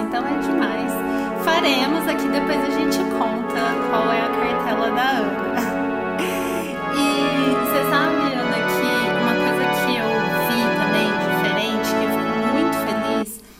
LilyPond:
<<
  \new Staff \with { instrumentName = "Pipe organ" } { \time 4/4 \key fis \minor \tempo 4 = 73 fis'4. gis'8 a'4. a'8 | cis''8 b'8 a'8 gis'8 fis'4. r8 | cis''8 d''8 e''4 fis''4 gis''8 fis''8 | gis''4. fis''8 e''4. r8 | }
  \new Staff \with { instrumentName = "Pipe organ" } { \clef bass \time 4/4 \key fis \minor <fis,, fis, a cis'>1 | <eis,, eis, b cis' gis'>2 <fis,, fis, a cis'>2 | <e,, e, gis cis' gis'>2 <d,, d, fis d' b'>2 | <e,, e, fis d' b'>2 <a,, a, a cis' a'>2 | }
>>